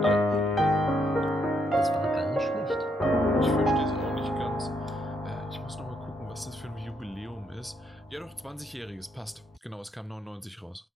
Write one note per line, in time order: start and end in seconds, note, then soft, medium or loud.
0.04 3.64 G#2 soft
0.04 0.57 D#5 medium
0.32 0.75 G#3 soft
0.57 1.03 D#3 soft
0.57 1.72 G5 medium
0.87 1.32 C#4 soft
1.15 1.61 A#4 soft
1.44 1.91 D#4 soft
1.72 2.22 C#5 soft
1.72 3.02 F5 medium
2.04 2.55 D#4 soft
2.36 2.89 C#5 soft
2.70 3.24 A#4 soft
3.00 6.62 G#1 soft
3.00 3.56 C#4 soft
3.00 3.67 D#5 soft
3.12 6.74 D#2 soft
3.23 6.85 G#3 soft
3.34 3.68 D#3 soft
3.34 6.97 C4 soft
3.46 7.09 D#4 soft
3.58 7.20 G#4 soft
3.66 7.29 G#5 soft